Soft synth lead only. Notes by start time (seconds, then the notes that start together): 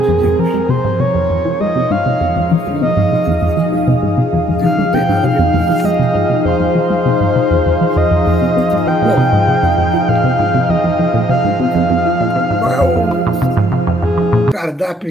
Already playing: G#4
0.40 A#4
0.70 C5
1.00 C#5
1.61 D#5
1.92 F5
2.82 D#5
4.64 F5
4.94 G5
5.24 F5
5.85 D#5
6.46 C5
6.76 C5
7.97 D#5
8.87 G5
10.09 F5
10.70 D#5
11.30 F5
11.61 F5
14.03 G#4